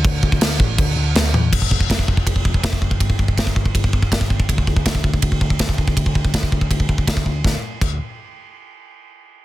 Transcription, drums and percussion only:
0.05 kick loud
0.05 crash medium
0.23 kick medium
0.32 kick loud
0.41 snare loud
0.41 crash medium
0.60 kick loud
0.78 kick loud
0.78 crash medium
1.15 snare loud
1.15 crash medium
1.34 high tom medium
1.53 kick medium
1.53 crash loud
1.62 kick medium
1.71 kick medium
1.80 kick medium
1.90 kick medium
1.90 snare loud
1.90 ride bell medium
1.99 kick medium
2.08 kick medium
2.17 kick medium
2.27 kick medium
2.27 ride bell medium
2.36 kick medium
2.45 kick medium
2.54 kick medium
2.63 kick medium
2.63 snare loud
2.63 ride bell medium
2.73 kick medium
2.82 kick medium
2.91 kick medium
3.00 kick medium
3.00 ride bell medium
3.10 kick medium
3.19 kick medium
3.28 kick medium
3.38 kick medium
3.38 snare loud
3.38 ride bell medium
3.47 kick medium
3.56 kick medium
3.65 kick medium
3.75 kick medium
3.75 ride bell medium
3.84 kick medium
3.93 kick medium
4.03 kick medium
4.12 kick medium
4.12 snare loud
4.12 ride bell medium
4.21 kick medium
4.30 kick medium
4.40 kick medium
4.49 kick medium
4.49 ride bell medium
4.58 kick medium
4.67 kick medium
4.76 kick medium
4.86 kick medium
4.86 snare loud
4.86 ride bell medium
4.95 kick medium
5.04 kick medium
5.14 kick medium
5.22 kick medium
5.22 ride bell medium
5.32 kick medium
5.41 kick medium
5.50 kick medium
5.59 kick medium
5.59 snare loud
5.59 ride bell medium
5.69 kick medium
5.78 kick medium
5.88 kick medium
5.97 kick medium
5.97 ride bell medium
6.06 kick medium
6.15 kick medium
6.25 kick medium
6.34 kick medium
6.34 snare medium
6.34 ride bell medium
6.43 kick medium
6.52 kick medium
6.61 kick medium
6.71 kick medium
6.71 ride bell medium
6.80 kick medium
6.89 kick medium
6.98 kick medium
7.07 kick medium
7.07 snare loud
7.07 ride bell medium
7.17 kick medium
7.26 kick soft
7.44 kick medium
7.44 snare medium
7.81 kick loud
7.81 crash medium

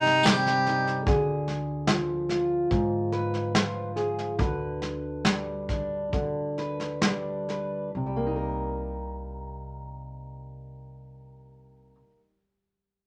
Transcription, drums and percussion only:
0.06 snare soft
0.23 snare medium
0.23 tambourine loud
0.46 snare soft
0.66 snare soft
0.87 snare soft
1.07 kick medium
1.07 snare soft
1.48 snare soft
1.87 snare medium
2.29 snare soft
2.71 kick medium
2.71 snare soft
3.12 snare soft
3.34 snare soft
3.55 snare medium
3.97 snare soft
4.19 snare soft
4.39 kick medium
4.39 snare soft
4.82 snare soft
5.25 snare medium
5.69 kick soft
5.69 snare soft
6.13 kick soft
6.13 snare soft
6.58 snare soft
6.80 snare soft
7.02 snare medium
7.49 snare soft

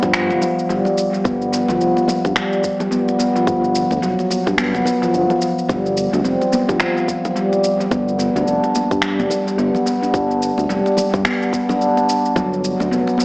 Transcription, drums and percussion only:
0.03 kick medium
0.03 shaker soft
0.14 finger snap medium
0.14 shaker soft
0.30 muted conga medium
0.30 high conga medium
0.30 shaker soft
0.42 low conga medium
0.42 shaker medium
0.59 shaker soft
0.70 shaker soft
0.85 low conga medium
0.85 shaker soft
0.98 shaker medium
1.14 shaker soft
1.25 kick loud
1.25 shaker soft
1.42 shaker soft
1.53 shaker medium
1.68 muted conga medium
1.68 shaker soft
1.81 shaker soft
1.97 muted conga soft
1.97 shaker soft
2.08 high conga medium
2.08 low conga medium
2.08 shaker medium
2.25 kick medium
2.25 shaker soft
2.36 finger snap medium
2.36 kick loud
2.36 shaker soft
2.53 shaker soft
2.64 kick medium
2.64 shaker medium
2.80 muted conga medium
2.80 low conga medium
2.80 shaker soft
2.92 shaker soft
3.08 muted conga soft
3.08 shaker soft
3.20 shaker medium
3.36 shaker soft
3.47 kick loud
3.47 shaker soft
3.64 shaker soft
3.75 shaker medium
3.91 muted conga soft
3.91 high conga medium
3.91 shaker soft
4.03 shaker soft
4.19 muted conga soft
4.19 shaker soft
4.30 high conga medium
4.30 shaker medium
4.47 kick loud
4.47 shaker soft
4.58 finger snap medium
4.58 shaker soft
4.74 muted conga medium
4.74 high conga medium
4.74 shaker soft
4.86 low conga medium
4.86 shaker medium
5.03 shaker soft
5.14 shaker soft
5.30 low conga medium
5.30 shaker soft
5.42 shaker medium
5.58 shaker soft
5.69 kick loud
5.69 shaker soft
5.86 shaker soft
5.97 shaker medium
6.13 muted conga medium
6.13 high conga medium
6.13 shaker soft
6.25 shaker soft
6.41 muted conga soft
6.41 shaker soft
6.53 high conga medium
6.53 low conga medium
6.53 shaker medium
6.69 kick loud
6.69 high conga medium
6.69 shaker soft
6.80 finger snap medium
6.80 kick loud
6.80 shaker soft
6.97 shaker soft
7.08 kick medium
7.08 shaker medium
7.25 muted conga medium
7.25 low conga medium
7.25 shaker soft
7.36 shaker soft
7.53 muted conga medium
7.53 shaker soft
7.64 shaker medium
7.80 muted conga soft
7.80 shaker soft
7.91 kick loud
7.91 shaker soft
8.08 shaker soft
8.20 shaker medium
8.36 muted conga soft
8.36 high conga soft
8.36 shaker soft
8.47 shaker soft
8.64 muted conga soft
8.64 shaker soft
8.75 high conga medium
8.75 shaker medium
8.91 kick loud
8.91 shaker soft
9.02 finger snap medium
9.02 shaker soft
9.20 muted conga medium
9.20 high conga medium
9.20 shaker soft
9.30 low conga medium
9.30 shaker medium
9.48 shaker soft
9.59 shaker soft
9.75 low conga medium
9.75 shaker soft
9.87 shaker medium
10.03 shaker soft
10.14 kick loud
10.14 shaker soft
10.31 shaker soft
10.42 shaker medium
10.58 muted conga medium
10.58 shaker soft
10.70 shaker soft
10.86 muted conga soft
10.86 shaker soft
10.97 high conga medium
10.97 low conga medium
10.97 shaker medium
11.14 kick loud
11.14 shaker soft
11.25 finger snap medium
11.25 kick loud
11.25 shaker soft
11.42 shaker soft
11.53 kick medium
11.53 shaker medium
11.69 muted conga medium
11.69 low conga medium
11.69 shaker soft
11.81 shaker soft
11.97 muted conga soft
11.97 shaker soft
12.09 shaker medium
12.26 shaker soft
12.36 kick loud
12.36 shaker soft
12.54 shaker soft
12.64 shaker medium
12.80 muted conga medium
12.80 high conga medium
12.80 shaker soft
12.93 shaker soft
13.07 muted conga soft
13.07 shaker soft
13.18 high conga medium
13.18 shaker medium

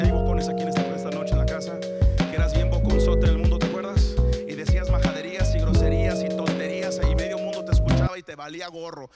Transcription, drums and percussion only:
0.04 kick loud
0.04 closed hi-hat medium
0.41 closed hi-hat medium
0.60 closed hi-hat medium
0.75 finger snap medium
0.75 snare medium
0.75 closed hi-hat medium
1.12 closed hi-hat medium
1.32 closed hi-hat soft
1.48 closed hi-hat medium
1.67 closed hi-hat soft
1.82 closed hi-hat medium
2.02 kick medium
2.02 closed hi-hat soft
2.18 finger snap medium
2.18 snare loud
2.18 closed hi-hat medium
2.38 kick medium
2.55 closed hi-hat medium
2.74 closed hi-hat soft
2.90 closed hi-hat medium
3.25 kick medium
3.25 closed hi-hat medium
3.44 kick medium
3.44 closed hi-hat medium
3.61 finger snap medium
3.61 snare loud
3.61 closed hi-hat medium
3.96 kick medium
3.96 closed hi-hat medium
4.17 closed hi-hat soft
4.33 closed hi-hat medium
4.52 closed hi-hat soft
4.67 kick medium
4.67 closed hi-hat medium
4.87 closed hi-hat soft
5.02 finger snap loud
5.02 snare loud
5.02 closed hi-hat medium
5.39 closed hi-hat medium
5.59 closed hi-hat soft
5.75 kick loud
5.75 closed hi-hat medium
5.75 shaker medium
6.10 closed hi-hat medium
6.10 shaker medium
6.30 closed hi-hat soft
6.46 finger snap medium
6.46 snare medium
6.46 closed hi-hat medium
6.46 shaker medium
6.82 closed hi-hat medium
6.82 shaker soft
7.02 closed hi-hat soft
7.19 closed hi-hat medium
7.19 shaker medium
7.37 closed hi-hat soft
7.53 closed hi-hat medium
7.53 shaker soft
7.72 kick medium
7.72 closed hi-hat soft
7.89 finger snap medium
7.89 snare loud
7.89 closed hi-hat medium
7.89 shaker medium

